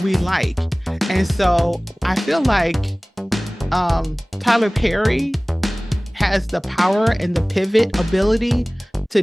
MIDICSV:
0, 0, Header, 1, 3, 480
1, 0, Start_track
1, 0, Tempo, 576923
1, 1322, Time_signature, 4, 2, 24, 8
1, 7543, End_track
2, 0, Start_track
2, 0, Title_t, "Analog synth bass"
2, 0, Program_c, 0, 38
2, 119, Note_on_c, 0, 28, 127
2, 292, Note_off_c, 0, 28, 0
2, 480, Note_on_c, 0, 40, 101
2, 567, Note_off_c, 0, 40, 0
2, 722, Note_on_c, 0, 40, 90
2, 808, Note_off_c, 0, 40, 0
2, 962, Note_on_c, 0, 40, 98
2, 1048, Note_off_c, 0, 40, 0
2, 1200, Note_on_c, 0, 34, 98
2, 1287, Note_off_c, 0, 34, 0
2, 1319, Note_on_c, 0, 33, 121
2, 1578, Note_off_c, 0, 33, 0
2, 1680, Note_on_c, 0, 36, 95
2, 1767, Note_off_c, 0, 36, 0
2, 2040, Note_on_c, 0, 31, 104
2, 2213, Note_off_c, 0, 31, 0
2, 2282, Note_on_c, 0, 43, 110
2, 2454, Note_off_c, 0, 43, 0
2, 2642, Note_on_c, 0, 43, 81
2, 2728, Note_off_c, 0, 43, 0
2, 2759, Note_on_c, 0, 33, 98
2, 2932, Note_off_c, 0, 33, 0
2, 3001, Note_on_c, 0, 30, 87
2, 3174, Note_off_c, 0, 30, 0
2, 3241, Note_on_c, 0, 29, 113
2, 3500, Note_off_c, 0, 29, 0
2, 3600, Note_on_c, 0, 31, 87
2, 3687, Note_off_c, 0, 31, 0
2, 3962, Note_on_c, 0, 28, 111
2, 4134, Note_off_c, 0, 28, 0
2, 4204, Note_on_c, 0, 40, 124
2, 4376, Note_off_c, 0, 40, 0
2, 4565, Note_on_c, 0, 40, 94
2, 4683, Note_on_c, 0, 28, 104
2, 4696, Note_off_c, 0, 40, 0
2, 4924, Note_on_c, 0, 34, 89
2, 4936, Note_off_c, 0, 28, 0
2, 5096, Note_off_c, 0, 34, 0
2, 5163, Note_on_c, 0, 33, 121
2, 5421, Note_off_c, 0, 33, 0
2, 5523, Note_on_c, 0, 36, 83
2, 5609, Note_off_c, 0, 36, 0
2, 5882, Note_on_c, 0, 31, 113
2, 6054, Note_off_c, 0, 31, 0
2, 6124, Note_on_c, 0, 43, 107
2, 6296, Note_off_c, 0, 43, 0
2, 6481, Note_on_c, 0, 43, 89
2, 6568, Note_off_c, 0, 43, 0
2, 6599, Note_on_c, 0, 33, 102
2, 6772, Note_off_c, 0, 33, 0
2, 6838, Note_on_c, 0, 30, 90
2, 7012, Note_off_c, 0, 30, 0
2, 7080, Note_on_c, 0, 29, 113
2, 7340, Note_off_c, 0, 29, 0
2, 7439, Note_on_c, 0, 31, 95
2, 7527, Note_off_c, 0, 31, 0
2, 7543, End_track
3, 0, Start_track
3, 0, Title_t, "Drums"
3, 0, Note_on_c, 9, 42, 50
3, 83, Note_off_c, 9, 42, 0
3, 115, Note_on_c, 9, 46, 101
3, 120, Note_on_c, 9, 36, 115
3, 198, Note_off_c, 9, 46, 0
3, 203, Note_off_c, 9, 36, 0
3, 240, Note_on_c, 9, 42, 45
3, 323, Note_off_c, 9, 42, 0
3, 360, Note_on_c, 9, 36, 117
3, 361, Note_on_c, 9, 42, 81
3, 443, Note_off_c, 9, 36, 0
3, 444, Note_off_c, 9, 42, 0
3, 475, Note_on_c, 9, 42, 64
3, 559, Note_off_c, 9, 42, 0
3, 596, Note_on_c, 9, 42, 50
3, 601, Note_on_c, 9, 36, 80
3, 679, Note_off_c, 9, 42, 0
3, 684, Note_off_c, 9, 36, 0
3, 717, Note_on_c, 9, 42, 64
3, 800, Note_off_c, 9, 42, 0
3, 842, Note_on_c, 9, 38, 127
3, 842, Note_on_c, 9, 42, 88
3, 925, Note_off_c, 9, 42, 0
3, 926, Note_off_c, 9, 38, 0
3, 960, Note_on_c, 9, 42, 57
3, 1044, Note_off_c, 9, 42, 0
3, 1077, Note_on_c, 9, 46, 70
3, 1080, Note_on_c, 9, 36, 104
3, 1161, Note_off_c, 9, 46, 0
3, 1164, Note_off_c, 9, 36, 0
3, 1198, Note_on_c, 9, 42, 53
3, 1282, Note_off_c, 9, 42, 0
3, 1319, Note_on_c, 9, 36, 98
3, 1319, Note_on_c, 9, 42, 71
3, 1402, Note_off_c, 9, 42, 0
3, 1403, Note_off_c, 9, 36, 0
3, 1442, Note_on_c, 9, 42, 57
3, 1525, Note_off_c, 9, 42, 0
3, 1558, Note_on_c, 9, 42, 73
3, 1641, Note_off_c, 9, 42, 0
3, 1677, Note_on_c, 9, 42, 60
3, 1761, Note_off_c, 9, 42, 0
3, 1798, Note_on_c, 9, 42, 83
3, 1806, Note_on_c, 9, 38, 119
3, 1881, Note_off_c, 9, 42, 0
3, 1889, Note_off_c, 9, 38, 0
3, 1921, Note_on_c, 9, 42, 53
3, 2004, Note_off_c, 9, 42, 0
3, 2036, Note_on_c, 9, 42, 92
3, 2040, Note_on_c, 9, 36, 106
3, 2120, Note_off_c, 9, 42, 0
3, 2124, Note_off_c, 9, 36, 0
3, 2160, Note_on_c, 9, 42, 51
3, 2243, Note_off_c, 9, 42, 0
3, 2281, Note_on_c, 9, 36, 102
3, 2283, Note_on_c, 9, 42, 74
3, 2364, Note_off_c, 9, 36, 0
3, 2366, Note_off_c, 9, 42, 0
3, 2398, Note_on_c, 9, 42, 62
3, 2481, Note_off_c, 9, 42, 0
3, 2520, Note_on_c, 9, 42, 51
3, 2603, Note_off_c, 9, 42, 0
3, 2641, Note_on_c, 9, 42, 60
3, 2724, Note_off_c, 9, 42, 0
3, 2764, Note_on_c, 9, 42, 86
3, 2765, Note_on_c, 9, 38, 109
3, 2847, Note_off_c, 9, 42, 0
3, 2848, Note_off_c, 9, 38, 0
3, 2883, Note_on_c, 9, 42, 64
3, 2966, Note_off_c, 9, 42, 0
3, 2999, Note_on_c, 9, 42, 71
3, 3082, Note_off_c, 9, 42, 0
3, 3121, Note_on_c, 9, 42, 46
3, 3204, Note_off_c, 9, 42, 0
3, 3240, Note_on_c, 9, 42, 80
3, 3241, Note_on_c, 9, 36, 93
3, 3324, Note_off_c, 9, 36, 0
3, 3324, Note_off_c, 9, 42, 0
3, 3366, Note_on_c, 9, 42, 56
3, 3449, Note_off_c, 9, 42, 0
3, 3482, Note_on_c, 9, 42, 73
3, 3565, Note_off_c, 9, 42, 0
3, 3601, Note_on_c, 9, 42, 63
3, 3684, Note_off_c, 9, 42, 0
3, 3722, Note_on_c, 9, 42, 77
3, 3729, Note_on_c, 9, 38, 112
3, 3805, Note_off_c, 9, 42, 0
3, 3813, Note_off_c, 9, 38, 0
3, 3843, Note_on_c, 9, 42, 49
3, 3926, Note_off_c, 9, 42, 0
3, 3959, Note_on_c, 9, 42, 85
3, 3962, Note_on_c, 9, 36, 105
3, 4043, Note_off_c, 9, 42, 0
3, 4046, Note_off_c, 9, 36, 0
3, 4083, Note_on_c, 9, 42, 50
3, 4166, Note_off_c, 9, 42, 0
3, 4204, Note_on_c, 9, 36, 119
3, 4206, Note_on_c, 9, 42, 81
3, 4287, Note_off_c, 9, 36, 0
3, 4289, Note_off_c, 9, 42, 0
3, 4320, Note_on_c, 9, 42, 63
3, 4404, Note_off_c, 9, 42, 0
3, 4441, Note_on_c, 9, 42, 56
3, 4445, Note_on_c, 9, 36, 89
3, 4524, Note_off_c, 9, 42, 0
3, 4528, Note_off_c, 9, 36, 0
3, 4562, Note_on_c, 9, 42, 62
3, 4645, Note_off_c, 9, 42, 0
3, 4687, Note_on_c, 9, 42, 88
3, 4688, Note_on_c, 9, 38, 118
3, 4771, Note_off_c, 9, 38, 0
3, 4771, Note_off_c, 9, 42, 0
3, 4806, Note_on_c, 9, 42, 55
3, 4889, Note_off_c, 9, 42, 0
3, 4922, Note_on_c, 9, 42, 66
3, 4924, Note_on_c, 9, 36, 103
3, 5006, Note_off_c, 9, 42, 0
3, 5008, Note_off_c, 9, 36, 0
3, 5044, Note_on_c, 9, 42, 47
3, 5127, Note_off_c, 9, 42, 0
3, 5163, Note_on_c, 9, 36, 88
3, 5163, Note_on_c, 9, 42, 82
3, 5246, Note_off_c, 9, 36, 0
3, 5246, Note_off_c, 9, 42, 0
3, 5287, Note_on_c, 9, 42, 54
3, 5370, Note_off_c, 9, 42, 0
3, 5402, Note_on_c, 9, 42, 67
3, 5485, Note_off_c, 9, 42, 0
3, 5522, Note_on_c, 9, 42, 65
3, 5606, Note_off_c, 9, 42, 0
3, 5642, Note_on_c, 9, 42, 89
3, 5650, Note_on_c, 9, 38, 123
3, 5726, Note_off_c, 9, 42, 0
3, 5733, Note_off_c, 9, 38, 0
3, 5763, Note_on_c, 9, 42, 54
3, 5846, Note_off_c, 9, 42, 0
3, 5879, Note_on_c, 9, 42, 91
3, 5882, Note_on_c, 9, 36, 116
3, 5962, Note_off_c, 9, 42, 0
3, 5966, Note_off_c, 9, 36, 0
3, 6003, Note_on_c, 9, 42, 45
3, 6086, Note_off_c, 9, 42, 0
3, 6123, Note_on_c, 9, 36, 122
3, 6126, Note_on_c, 9, 42, 83
3, 6206, Note_off_c, 9, 36, 0
3, 6209, Note_off_c, 9, 42, 0
3, 6240, Note_on_c, 9, 42, 63
3, 6323, Note_off_c, 9, 42, 0
3, 6360, Note_on_c, 9, 42, 60
3, 6443, Note_off_c, 9, 42, 0
3, 6482, Note_on_c, 9, 42, 69
3, 6565, Note_off_c, 9, 42, 0
3, 6607, Note_on_c, 9, 38, 111
3, 6607, Note_on_c, 9, 42, 92
3, 6690, Note_off_c, 9, 42, 0
3, 6691, Note_off_c, 9, 38, 0
3, 6723, Note_on_c, 9, 42, 55
3, 6806, Note_off_c, 9, 42, 0
3, 6840, Note_on_c, 9, 42, 68
3, 6923, Note_off_c, 9, 42, 0
3, 6962, Note_on_c, 9, 42, 50
3, 7045, Note_off_c, 9, 42, 0
3, 7081, Note_on_c, 9, 36, 108
3, 7081, Note_on_c, 9, 42, 83
3, 7164, Note_off_c, 9, 42, 0
3, 7165, Note_off_c, 9, 36, 0
3, 7206, Note_on_c, 9, 42, 57
3, 7289, Note_off_c, 9, 42, 0
3, 7322, Note_on_c, 9, 42, 66
3, 7405, Note_off_c, 9, 42, 0
3, 7442, Note_on_c, 9, 42, 63
3, 7525, Note_off_c, 9, 42, 0
3, 7543, End_track
0, 0, End_of_file